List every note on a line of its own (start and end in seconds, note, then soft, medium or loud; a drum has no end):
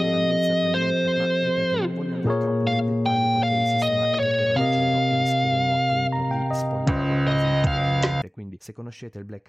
0.00 2.21 F3 medium
0.00 2.22 C4 medium
0.00 2.22 G4 medium
0.00 0.75 D#5 loud
0.00 2.24 D#5 medium
0.04 2.26 A4 medium
0.74 1.84 C5 medium
2.24 4.52 A#2 medium
2.24 4.52 A#3 medium
2.24 4.53 G#4 medium
2.24 4.54 A#4 medium
2.30 4.54 C#5 medium
2.67 2.77 F5 medium
3.06 3.40 G5 loud
3.43 3.82 F5 loud
3.82 4.13 D#5 medium
4.14 4.19 D#5 medium
4.19 4.58 C#5 medium
4.56 6.83 C3 medium
4.56 6.83 C4 medium
4.56 6.84 G4 medium
4.56 6.85 A#4 medium
4.56 6.06 F5 medium
4.61 6.49 D#5 medium
6.12 6.29 A#5 medium
6.31 6.48 G5 medium
6.51 6.85 D#5 medium
6.86 8.22 C#2 loud
6.86 8.22 C#3 medium
6.86 8.22 C#4 medium
6.86 8.22 F4 medium
6.86 kick loud
6.86 closed hi-hat medium
6.90 8.22 C5 medium
6.90 8.22 D#5 medium
7.28 7.62 D#5 medium
7.64 8.22 F5 medium
7.64 kick medium
7.64 closed hi-hat medium
8.03 snare loud
8.03 closed hi-hat medium